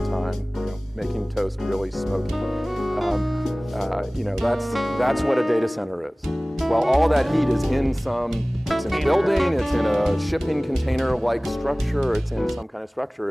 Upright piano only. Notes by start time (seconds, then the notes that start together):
Already playing: G#3 C#4 F#4 G#4
0.54 G#3 C#4 F#4 A#4
1.01 F#3 B3 F4 G#4
1.58 G#3 C#4 F#4 G#4
1.93 G#3 C#4 F#4 B4
2.40 B3 F4 A#4 C#5
2.76 G#3 C#4 F#4 G#4
3.45 A#2 D#4 G#4 B4
3.80 A#3 D#4 G#4 B4
4.72 G#3 C#4 F#4 A#4
5.06 B2 A3 C4 D#4 A4
6.24 E3 A3 D4 F#4
7.28 E3 A3 D4 F#4
7.63 F#3 B3 E4 G4
8.66 G3 C#4 F#4 A4
9.00 D3 G3 C#4 E4
9.71 E3 A3 D4 F#4
10.05 E3 A3 D4 A4
10.40 F#3 B3 E4 A4
11.44 A3 D4 G4 C#5
12.36 F#3 B3 E4 B4